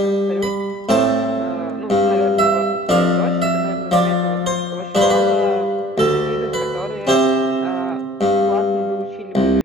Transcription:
Already playing: G3 D4 G5
0.43 B5
0.89 A2 C4 A5
1.90 G2
2.39 E5
2.89 F2 D4 F5
3.42 E5
3.91 F3 D5
4.46 C5
4.95 G2 D4 B4
5.01 C5
5.10 B4
5.98 D2 A4
6.54 B4
7.07 C3 C4 G4 C5
8.21 G2
9.35 C2

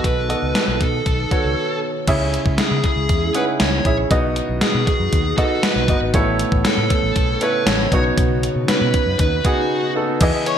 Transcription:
Already playing: B2 D#3 B3 F#4 A4 D#5
0.04 B1 B4, kick, closed hi-hat
0.29 B3 F#4 A4 D#5, closed hi-hat
0.42 C#2
0.55 snare, closed hi-hat
0.68 B1
0.81 B2 A4, kick, closed hi-hat
1.06 B1, kick, closed hi-hat
1.31 B3 F#4 A4 C#5, muted fingered electric bass stroke, kick, closed hi-hat
1.44 C#2
2.07 C#2 C#3 G#3 C#4 E4 G#4 E5, kick, closed hi-hat, crash
2.34 closed hi-hat
2.46 C#2, kick
2.58 G#4, muted fingered electric bass stroke, snare, closed hi-hat
2.71 C#3
2.84 G#4, kick, closed hi-hat
2.96 C#2
3.09 E2, kick, closed hi-hat
3.34 C#4 D#4 G#4 B4 F#5, closed hi-hat
3.41 E4
3.60 C#2 C#5, snare, closed hi-hat
3.85 A#1 C#4 E4 G#4 E5, kick, closed hi-hat
4.10 B1 B2 D#3 B3 D#4 F#4 D#5, kick, closed hi-hat
4.36 closed hi-hat
4.49 B1
4.61 G#4, snare, closed hi-hat
4.74 B2
4.87 G#4, kick, closed hi-hat
5.00 F#2
5.13 D#2, kick, closed hi-hat
5.37 B3 D#4 F#4 A4 D#5, kick, closed hi-hat
5.63 B4, snare, closed hi-hat
5.76 B1
5.88 G1 B3 D#4 F#4 D#5, kick, closed hi-hat
6.01 G#1
6.14 A1 A2 C#3 B3 E4 A4 C#5, kick, closed hi-hat
6.39 closed hi-hat
6.52 A1, kick
6.65 A4, muted fingered electric bass stroke, snare, closed hi-hat
6.77 A2
6.90 A4, kick, closed hi-hat
7.03 A1
7.16 B1, kick, closed hi-hat
7.41 B3 E4 A4 B4 C#5, closed hi-hat
7.66 A1 C#5, snare, closed hi-hat
7.92 B1 B2 B3 D#4 F#4 C#5, kick, closed hi-hat
8.18 B1, kick, closed hi-hat
8.43 closed hi-hat
8.56 B2
8.68 B4, muted fingered electric bass stroke, snare, closed hi-hat
8.81 B2
8.94 kick, closed hi-hat
9.06 F#2
9.19 D#2 B4, kick, closed hi-hat
9.45 B3 D#4 F#4 G#4, kick, closed hi-hat
9.95 B3 D#4 F#4 A4
10.21 E2 E3 G#3 B3 E4 G#4 D#5, kick, closed hi-hat, crash
10.46 C#5 C#6, closed hi-hat

